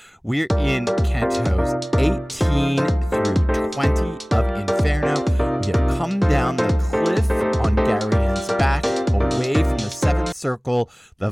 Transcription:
0.50 grand piano G3 F4 G4 A#4 D5, kick, closed hi-hat
0.87 grand piano G3 F4 G4 A#4 D5, closed hi-hat
0.98 kick, closed hi-hat
1.22 grand piano C4 F4 G4 A#4 D5
1.35 closed hi-hat
1.45 kick, closed hi-hat
1.58 grand piano C3 D#4 F4 A#4 D5
1.82 closed hi-hat
1.93 grand piano C3 D#4 F4 A#4 D5, kick, closed hi-hat
2.30 closed hi-hat
2.41 grand piano F3 D#4 F4 A4 C5, kick, closed hi-hat
2.77 grand piano F3 D#4 F4 A4 C5, closed hi-hat
2.88 kick, closed hi-hat
3.12 grand piano A3 D#4 G4 A4 C5
3.25 closed hi-hat
3.36 kick, closed hi-hat
3.49 grand piano A3 D#4 G4 A4 C5
3.73 closed hi-hat
3.83 grand piano A3 D#4 G4 A4 C5, kick, closed hi-hat
4.20 closed hi-hat
4.31 grand piano G3 F4 G4 A#4 D5, kick, closed hi-hat
4.68 grand piano G3 F4 G4 A#4 D5, closed hi-hat
4.79 kick, closed hi-hat
5.02 grand piano C4 F4 G4 A#4 D5
5.16 closed hi-hat
5.26 kick, closed hi-hat
5.39 grand piano C3 D#4 F4 A#4 D5
5.63 closed hi-hat
5.74 grand piano C3 D#4 F4 A#4 D5, kick, closed hi-hat
6.11 closed hi-hat
6.22 grand piano F3 D#4 F4 A4 C5, kick, closed hi-hat
6.58 grand piano F3 D#4 F4 A4 C5, closed hi-hat
6.69 kick, closed hi-hat
6.93 grand piano A3 D#4 G4 A4 C5
7.06 closed hi-hat
7.17 kick, closed hi-hat
7.30 grand piano A3 D#4 G4 A4 C5
7.41 grand piano A3 D#4 G4 A4 C5
7.54 kick, closed hi-hat
7.64 kick, closed hi-hat
7.77 grand piano A3 D#4 G4 A4 C5
8.01 closed hi-hat
8.12 grand piano G3 F4 G4 A#4 D5, kick, closed hi-hat
8.36 open hi-hat
8.49 grand piano G3 F4 G4 A#4 D5, closed hi-hat
8.60 kick, closed hi-hat
8.83 grand piano C4 F4 G4 A#4 D5, open hi-hat
8.96 closed hi-hat
9.07 kick, closed hi-hat
9.20 grand piano C3 D#4 F4 A#4 D5
9.31 open hi-hat
9.44 closed hi-hat
9.55 grand piano C3 D#4 F4 A#4 D5, kick, closed hi-hat
9.79 open hi-hat
9.92 closed hi-hat
10.02 grand piano F3 D#4 F4 A4 C5, kick, closed hi-hat
10.26 open hi-hat

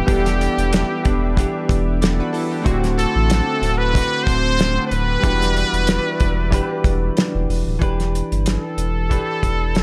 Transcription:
Already playing: trumpet G4, analog synth pad G4 B4 E5 D6
0.05 sub bass E1, clean electric guitar E3 B3 D4 G4, synth keys G3 B3 D4, kick, closed hi-hat
0.10 synth keys A4
0.26 snare, closed hi-hat
0.41 closed hi-hat
0.58 sub bass E1, closed hi-hat
0.73 snare, closed hi-hat
1.03 sub bass E1, clean electric guitar B3 D4 G4, kick, closed hi-hat
1.36 clean electric guitar E3 B3 D4 G4, kick, closed hi-hat
1.69 sub bass E1, kick, closed hi-hat
2.01 synth keys A4 D5, snare, closed hi-hat
2.20 synth keys F#4 B4
2.33 synth keys E4 A4, open hi-hat
2.51 synth keys D4 G4
2.62 clean electric guitar D3 A3, synth keys A3 C4 E4, analog synth pad C4 F#5 A5 D6
2.66 sub bass D1, clean electric guitar C4 F#4, synth keys F#4, kick, closed hi-hat
2.84 snare, closed hi-hat
2.98 trumpet A4, closed hi-hat
3.15 sub bass A1
3.30 snare, closed hi-hat
3.62 sub bass D1, clean electric guitar A3 C4 F#4, closed hi-hat
3.78 trumpet B4
3.93 clean electric guitar D3 A3 C4, kick, closed hi-hat
3.97 clean electric guitar F#4
4.23 sub bass D1, trumpet C5, kick
4.28 closed hi-hat
4.59 snare, closed hi-hat
4.87 sub bass D1, trumpet B4
4.91 closed hi-hat
5.20 clean electric guitar E3, synth keys G3 B3 D4, analog synth pad B4 D5 E5 D6, closed hi-hat
5.24 sub bass E1, clean electric guitar D4 G4 B4, synth keys F#4, kick
5.42 snare, closed hi-hat
5.57 closed hi-hat
5.73 sub bass E1, closed hi-hat
5.87 snare, closed hi-hat
6.20 sub bass E1, kick, closed hi-hat
6.51 clean electric guitar E3 D4 G4 B4, kick, closed hi-hat
6.84 sub bass E1, kick, closed hi-hat
7.17 snare, closed hi-hat
7.35 sub bass E1
7.49 sub bass E1, open hi-hat
7.66 sub bass D1
7.79 sub bass E1, clean electric guitar E3 D4 G4, kick, closed hi-hat
7.83 clean electric guitar B4
8.00 snare, closed hi-hat
8.15 closed hi-hat
8.32 sub bass G1, closed hi-hat
8.46 snare, closed hi-hat
8.50 trumpet A4
8.77 sub bass E1, closed hi-hat
9.09 clean electric guitar E3 D4 G4 B4, kick, closed hi-hat
9.43 sub bass E1, kick, closed hi-hat
9.75 snare, closed hi-hat

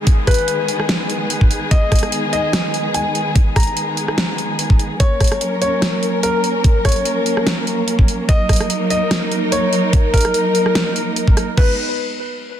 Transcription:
Already playing: string section D#3 G#3 B3 G#4, grand piano G#4, downlifter
0.07 kick, closed hi-hat
0.27 grand piano B4, kick, cross-stick, closed hi-hat
0.31 closed hi-hat
0.34 closed hi-hat
0.38 closed hi-hat
0.48 closed hi-hat
0.68 closed hi-hat
0.80 cross-stick
0.89 snare, closed hi-hat
1.10 closed hi-hat
1.30 closed hi-hat
1.41 kick
1.51 closed hi-hat
1.71 grand piano D#5, kick, closed hi-hat
1.92 kick, cross-stick, closed hi-hat
1.95 closed hi-hat
1.99 closed hi-hat
2.03 cross-stick, closed hi-hat
2.12 closed hi-hat
2.33 grand piano D#5, closed hi-hat
2.53 snare, closed hi-hat
2.74 closed hi-hat
2.94 grand piano G#5, closed hi-hat
3.15 closed hi-hat
3.36 kick, closed hi-hat
3.56 grand piano A#5, kick, cross-stick, closed hi-hat
3.60 closed hi-hat
3.63 closed hi-hat
3.67 closed hi-hat
3.77 closed hi-hat
3.97 closed hi-hat
4.08 cross-stick
4.18 snare, closed hi-hat
4.38 closed hi-hat
4.59 closed hi-hat
4.70 kick
4.79 closed hi-hat
5.00 string section F#3 A#3 C#4 A#4, grand piano C#5, kick, closed hi-hat
5.20 kick, cross-stick, closed hi-hat
5.24 closed hi-hat
5.27 closed hi-hat
5.32 cross-stick
5.41 closed hi-hat
5.62 grand piano C#5, closed hi-hat
5.82 snare, closed hi-hat
6.03 closed hi-hat
6.23 grand piano A#4, closed hi-hat
6.44 closed hi-hat
6.64 kick, closed hi-hat
6.85 grand piano C#5, kick, cross-stick, closed hi-hat
6.89 closed hi-hat
6.92 closed hi-hat
6.96 closed hi-hat
7.05 closed hi-hat
7.26 closed hi-hat
7.37 cross-stick
7.47 snare, closed hi-hat
7.67 closed hi-hat
7.88 closed hi-hat
7.99 kick
8.08 closed hi-hat
8.29 string section D#4 A#4, grand piano D#5, kick, closed hi-hat
8.49 kick, cross-stick, closed hi-hat
8.53 closed hi-hat
8.56 closed hi-hat
8.60 cross-stick, closed hi-hat
8.70 closed hi-hat
8.90 grand piano D#5, closed hi-hat
9.11 snare, closed hi-hat
9.32 closed hi-hat
9.52 grand piano C#5, closed hi-hat
9.73 closed hi-hat
9.93 kick, closed hi-hat
10.14 grand piano A#4, kick, closed hi-hat
10.17 closed hi-hat
10.21 closed hi-hat
10.25 cross-stick, closed hi-hat
10.34 closed hi-hat
10.55 closed hi-hat
10.66 cross-stick
10.75 snare, closed hi-hat
10.96 closed hi-hat
11.16 closed hi-hat
11.28 kick
11.37 cross-stick, closed hi-hat
11.57 string section G#3 B3 D#4 B4, grand piano B4, kick, crash

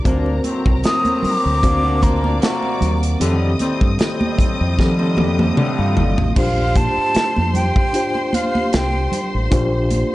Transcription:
0.04 fingered electric bass D2, horn section A#2 A#3 D4, reed electric piano C4 F#4 A#4 C5, string section A#4 A#5, kick, closed hi-hat, muted conga, low conga
0.26 muted conga
0.44 horn section A2 F#3 C4, closed hi-hat, high conga
0.66 fingered electric bass C2, kick
0.83 horn section A2 F#3 C4, flute D#6, snare, closed hi-hat, muted conga
1.05 closed hi-hat, muted conga, high conga
1.23 flute D6, muted fingered electric bass stroke, open hi-hat, low conga
1.46 fingered electric bass D2
1.62 horn section A#2 A#3 D4, reed electric piano C4 F#4 A#4 C5, kick, closed hi-hat
1.84 clean electric guitar F#4 D5
2.02 clean electric guitar C5, string section D5 D6, flute A#5, kick, closed hi-hat, high conga
2.24 clean electric guitar D4 A#4, high conga
2.42 horn section C3 A#3 F#4, clean electric guitar C4 A4, flute A#5, snare, closed hi-hat
2.63 clean electric guitar A#3 F#4, muted conga
2.81 fingered electric bass D#2, closed hi-hat, low conga
3.03 closed hi-hat
3.20 fingered electric bass F2, horn section A2 D3 G3, reed electric piano D#3 C4 G4 A4, string section D#5 D#6, closed hi-hat, muted conga, low conga
3.59 horn section A2 G3 C4, closed hi-hat, high conga
3.81 fingered electric bass G2, kick
3.99 horn section A2 G3 C4, snare, closed hi-hat, muted conga
4.21 muted conga, high conga
4.38 muted fingered electric bass stroke, kick, closed hi-hat, low conga
4.61 fingered electric bass F2
4.77 horn section A2 D3 G3, reed electric piano D#3 C4 G4 A4, fingered electric bass F3, kick, snare, muted conga
4.99 clean electric guitar D#4 C5, muted conga
5.17 fingered electric bass F2, clean electric guitar G4, high tom, high conga
5.39 clean electric guitar C4 A4, high tom, high conga
5.57 horn section A2 D3 G3, mid tom, muted conga
5.78 fingered electric bass G2, clean electric guitar A3 F4, muted conga
5.97 fingered electric bass G1, floor tom, low conga
6.18 fingered electric bass A1, floor tom
6.35 fingered electric bass A#1, french horn section D3 A#3 C4 G4, reed electric piano D4 F4 G4 C5, string section C5 C6, flute F5, kick, crash, muted conga, low conga
6.58 muted conga
6.75 flute A5, kick, closed hi-hat, high conga
6.98 muted fingered electric bass stroke
7.15 muted fingered electric bass stroke, snare, closed hi-hat, muted conga
7.36 fingered electric bass F2, high conga
7.54 flute G5, closed hi-hat, low conga
7.76 kick
7.93 reed electric piano D4 F4 G4 C5, closed hi-hat
8.15 muted conga
8.33 flute F5, closed hi-hat, high conga
8.55 high conga
8.73 fingered electric bass C2, flute G5, snare, closed hi-hat
8.94 muted conga
9.12 closed hi-hat, low conga
9.35 fingered electric bass A1
9.51 fingered electric bass A#1, reed electric piano D4 F4 G4 C5, french horn section F4, kick, closed hi-hat, muted conga, low conga
9.90 closed hi-hat, high conga

